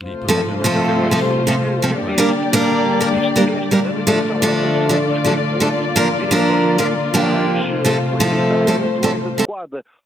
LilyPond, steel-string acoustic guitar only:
\new Staff \with { instrumentName = "Steel-string acoustic guitar" } { \time 4/4 \key f \mixolydian \tempo 4 = 127 r8 <f a c' a'>16 r8 <f a c' a'>4 <f a c' a'>16 r8 <f a c' a'>16 r8 <f a c' a'>16 | r8 <g bes d' bes'>16 r8 <g bes d' bes'>4 <g bes d' bes'>16 r8 <g bes d' bes'>16 r8 <g bes d' bes'>16 | r8 <f a d' a'>16 r8 <f a d' a'>4 <f a d' a'>16 r8 <f a d' a'>16 r8 <f a d' a'>16 | r8 <f bes d' bes'>16 r8 <f bes d' bes'>4 <f bes d' bes'>16 r8 <f bes d' g'>4 |
r8 <f a c' a'>16 r8 <f a c' a'>4 <f a c' a'>16 r8 <f a c' a'>16 r8 <f a c' a'>16 | }